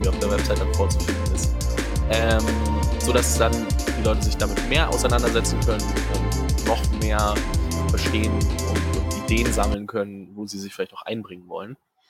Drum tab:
HH |x-x-x-x-x-x-x-x-|x-x-x-x-x-x-x-x-|x-x-x-x-x-x-x-x-|x-x-x-x-x-x-x-x-|
TB |x-xxx-x-x-xxx-x-|x-xxx-x-x-xxx---|x-xxx-x-x-xxx-x-|x-xxx-x-x-xxx---|
SD |-o--o-o----oo--o|----o------oo---|-o--o-o----oo--o|----o------oo---|
BD |o---------o---o-|o-o---o---o-----|o---------o---o-|o-o---o---o-----|

HH |x-x-x-x-x-x-x-x-|x-x-x-x-x-x-x-x-|x-x-x-x-x-x-x-x-|
TB |x-xxx-x-x-xxx-x-|x-xxx-x-x-xxx---|x-xxx-x-x-xxx-x-|
SD |-o--o-o----oo--o|----o------oo---|-o--o-o----oo---|
BD |o---------o---o-|o-o---o---o-----|o-----o---o-----|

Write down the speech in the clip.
wie auf der Website dann vorzufinden ist ähm, so dass dann die Leute sich damit mehr auseinandersetzen können, ähm, noch mehr verstehen und, und Ideen sammeln können, wo sie sich vielleicht auch einbringen wollen.